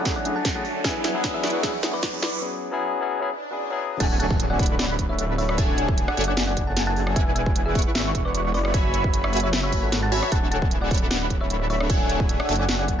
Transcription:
Already playing: ambient pad F#3 D4 E4 C#5 G#5, supersaw synth D4 A4 C#5 E5 F#5 G#5, synth pluck D5 F#5, riser
0.04 tine electric piano F#3 A3 C#4 E4 G#4, kick, snare, closed hi-hat
0.16 synth pluck D5 F#5
0.24 tine electric piano F#3 A3 C#4 E4 G#4, closed hi-hat
0.36 synth pluck F#5 A5
0.45 kick, snare, closed hi-hat
0.54 tine electric piano F#3 A3 C#4 E4 G#4, synth pluck F#5 A5
0.65 open hi-hat
0.83 tine electric piano F#3 B3 D4 E4 G#4, ambient pad F#3 G#4 D5, supersaw synth E4 B4 D5 F#5 G#5, synth pluck E5 G#5, kick, snare, closed hi-hat
1.04 synth pluck E5 G#5, snare, closed hi-hat
1.13 tine electric piano F#3 B3 D4 E4 G#4
1.24 kick, snare, closed hi-hat
1.34 synth pluck G#4 E5
1.43 tine electric piano F#3 B3 D4 E4 G#4, supersaw synth E4 B4 D5 F#5 C#6, snare, closed hi-hat
1.47 closed hi-hat
1.50 closed hi-hat
1.62 tine electric piano F#3 B3 D4 E4 G#4, synth pluck G#4 E5, kick, snare, closed hi-hat
1.82 tine electric piano F#3 B3 D4 E4 G#4, snare, closed hi-hat
1.93 synth pluck B4 D5
2.03 kick, snare, closed hi-hat
2.12 tine electric piano F#3 B3 D4 E4 G#4
2.22 synth pluck B4 D5, snare, open hi-hat
2.41 tine electric piano F#3 B3 C#4 E4 G#4
2.71 tine electric piano F#3 B3 C#4 E4 G#4
3.00 tine electric piano F#3 B3 C#4 E4 G#4
3.20 tine electric piano F#3 B3 C#4 E4 G#4, swell
3.51 tine electric piano F#3 B3 C#4 E4 G#4
3.70 tine electric piano F#3 B3 C#4 E4 G#4
4.00 detuned saw bass D1, supersaw synth D4 A4 C#5 E5 F#5 G#5, synth pluck F#5 A5, digital synth lead G#5, kick, closed hi-hat, crash, impact
4.20 synth pluck F#5 A5, closed hi-hat
4.31 kick
4.40 closed hi-hat
4.50 synth pluck D5 F#5
4.59 supersaw synth D4 A4 C#5 E5 F#5 B5, digital synth lead B5, kick, closed hi-hat
4.63 closed hi-hat
4.66 closed hi-hat
4.79 synth pluck D5 F#5, snare, closed hi-hat
4.99 detuned saw bass D1, kick, closed hi-hat
5.09 synth pluck C#5 E5
5.19 closed hi-hat
5.38 synth pluck C#5 E5, open hi-hat
5.49 cross-stick
5.58 supersaw synth D4 A4 C#5 E5 F#5 G#5, digital synth lead G#5, kick, closed hi-hat
5.78 closed hi-hat
5.88 kick
5.98 closed hi-hat
6.08 synth pluck D5 F#5, cross-stick
6.17 detuned saw bass F#1, supersaw synth D4 A4 C#5 E5 F#5 G#5, digital synth lead G#5, closed hi-hat
6.21 closed hi-hat
6.24 synth pluck D5 F#5, closed hi-hat
6.37 snare, closed hi-hat
6.47 synth pluck D5 F#5
6.57 kick, closed hi-hat
6.67 synth pluck F#5 A5
6.77 snare, closed hi-hat
6.87 synth pluck F#5 A5
6.96 open hi-hat
7.07 cross-stick
7.16 detuned saw bass E1, supersaw synth E4 B4 D5 F#5 G#5, synth pluck E5 G#5, digital synth lead G#5, kick, closed hi-hat
7.35 synth pluck E5 G#5, closed hi-hat
7.46 kick
7.56 closed hi-hat
7.66 synth pluck G#4 E5
7.75 supersaw synth E4 B4 D5 F#5 C#6, digital synth lead C#6, kick, closed hi-hat
7.79 closed hi-hat
7.82 closed hi-hat
7.95 detuned saw bass G#1, synth pluck G#4 E5, snare, closed hi-hat
8.15 detuned saw bass E1, kick, closed hi-hat
8.25 synth pluck B4 D5
8.35 closed hi-hat
8.54 detuned saw bass F#1, synth pluck B4 D5, open hi-hat
8.65 cross-stick
8.74 supersaw synth F#4 C#5 E5 G#5 B5, digital synth lead B5, kick, closed hi-hat
8.94 closed hi-hat
9.04 kick
9.14 closed hi-hat
9.24 synth pluck C#5 E5, cross-stick
9.33 supersaw synth F#4 C#5 E5 G#5 B5, digital synth lead B5, closed hi-hat
9.37 closed hi-hat
9.40 synth pluck C#5 E5, closed hi-hat
9.53 snare, closed hi-hat
9.63 synth pluck C#5 E5
9.72 supersaw synth F#4 C#5 E5 G#5 B5, digital synth lead B5, kick, closed hi-hat
9.83 detuned saw bass G#1, synth pluck A4 F#5
9.92 snare, closed hi-hat
10.03 synth pluck F#5 A5
10.12 supersaw synth F#4 C#5 E5 G#5 B5, digital synth lead B5, open hi-hat
10.23 cross-stick
10.32 detuned saw bass D1, supersaw synth D4 A4 C#5 E5 F#5 G#5, synth pluck F#5 A5, digital synth lead G#5, kick, closed hi-hat
10.51 synth pluck F#5 A5, closed hi-hat
10.62 kick
10.71 closed hi-hat
10.82 synth pluck D5 F#5
10.91 supersaw synth D4 A4 C#5 E5 F#5 B5, digital synth lead B5, kick, closed hi-hat
10.94 closed hi-hat
10.98 closed hi-hat
11.10 synth pluck D5 F#5, snare, closed hi-hat
11.30 detuned saw bass D1, kick, closed hi-hat
11.41 synth pluck C#5 E5
11.50 closed hi-hat
11.70 synth pluck C#5 E5, open hi-hat
11.80 cross-stick
11.90 supersaw synth D4 A4 C#5 E5 F#5 G#5, digital synth lead G#5, kick, closed hi-hat
12.09 closed hi-hat
12.20 kick
12.29 closed hi-hat
12.40 synth pluck D5 F#5, cross-stick
12.49 detuned saw bass F#1, supersaw synth D4 A4 C#5 E5 F#5 G#5, digital synth lead G#5, closed hi-hat
12.52 closed hi-hat
12.56 synth pluck D5 F#5, closed hi-hat
12.69 snare, closed hi-hat
12.79 synth pluck D5 F#5
12.88 kick, closed hi-hat

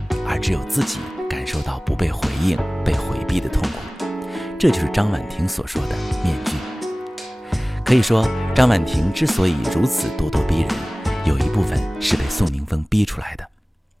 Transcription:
0.10 fingered electric bass G#1, grand piano G#2 G#3 D#4 F#4 B4, nylon-string guitar F#4, kick, closed hi-hat
0.46 kick
0.66 nylon-string guitar D#4
0.82 snare, clap, closed hi-hat
1.18 nylon-string guitar F#4
1.53 closed hi-hat
1.88 fingered electric bass G#1, kick
2.23 snare, clap, closed hi-hat
2.58 fingered electric bass F#1, grand piano F#3 C#4 E4 G#4 A4
2.92 grand piano F#3 C#4 E4 G#4 A4, nylon-string guitar E4, kick, closed hi-hat
3.29 kick, closed hi-hat
3.50 nylon-string guitar D#4
3.64 snare, clap, closed hi-hat
4.00 grand piano F#3 C#4 E4 G#4 A4, nylon-string guitar C#4, closed hi-hat
4.35 nylon-string guitar E4
4.69 grand piano F#3 C#4 E4 G#4 A4, nylon-string guitar F#4
5.75 fingered electric bass G#1, grand piano G#2 G#3 D#4 F#4 B4, nylon-string guitar F#4, kick, closed hi-hat, crash
6.11 kick, shaker
6.32 nylon-string guitar D#4
6.47 snare, clap, closed hi-hat
6.81 nylon-string guitar F#4, shaker
7.18 closed hi-hat
7.52 fingered electric bass G#1, kick, shaker
7.87 horn section D#3 F#3 B3 F#4, snare, clap, closed hi-hat
8.22 fingered electric bass F#1, grand piano F#3 C#4 E4 G#4 A4, horn section F#3 A3 E4 A4, shaker
8.55 grand piano F#3 C#4 E4 G#4 A4, nylon-string guitar E4, kick, closed hi-hat
8.93 kick, shaker
9.14 nylon-string guitar D#4
9.29 snare, clap, closed hi-hat
9.64 grand piano F#3 C#4 E4 G#4 A4, nylon-string guitar C#4, shaker
9.98 nylon-string guitar E4, closed hi-hat
10.34 fingered electric bass F#1, grand piano F#3 C#4 E4 G#4 A4, nylon-string guitar F#4, kick, shaker
10.70 horn section F#3 A3 E4 A4, snare, clap, closed hi-hat
11.05 fingered electric bass G1, horn section F#3 A3 E4 A4, kick, snare, shaker
11.39 fingered electric bass G#1, grand piano G#2 G#3 D#4 F#4 B4, nylon-string guitar F#4, kick, closed hi-hat
11.76 kick, shaker
11.96 nylon-string guitar D#4
12.11 snare, clap, closed hi-hat

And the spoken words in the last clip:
而只有自己感受到不被回应、被回避的痛苦。这就是张婉婷所说的面具。可以说，张婉婷之所以如此咄咄逼人，有一部分是被宋宁峰逼出来的。